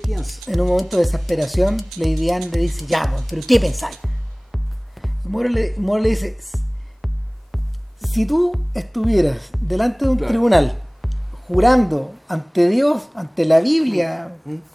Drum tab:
RD |x---x---x---x---|x---x---x---x---|----------------|----------------|
HH |-xx---x---x---x-|-xx---x---x---x-|----------------|----------------|
SH |-x-x-x-x---x-x-x|-x-x-x-x-x-x-x-x|----------------|----------------|
BD |o---o---o---o---|o---o---o---o---|o---o---o---o---|o---o---o---o---|

RD |----------------|----------------|
HH |----------------|----------------|
SH |----------------|----------------|
BD |o---o---o---o---|o---o---o---o---|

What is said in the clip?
piensa. en un momento de desesperación Lady Anne le dice ya pero ¿qué pensáis? Moro le, Moro le dice si tú estuvieras delante de un Claro. tribunal jurando ante Dios, ante la Biblia, Mm.